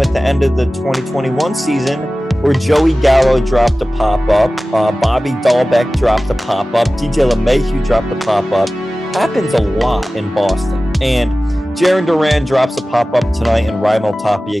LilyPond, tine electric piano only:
\new Staff \with { instrumentName = "Tine electric piano" } { \time 4/4 \key d \major \tempo 4 = 66 << { r1 | r1 | r1 | r2. e''8 b''8 | } \\ { <e fis a cis' e'>2 r8 <fis a cis' e'>8 r8 <g a dis' fis'>8 | r2 r8 <g b d' e' fis'>4 <fis a cis' d' e'>8~ | <fis a cis' d' e'>4. r4 <fis a cis' d' e'>4 <fis a cis' fis'>8 | r2 r8 <g b d' e'>4. | } >> }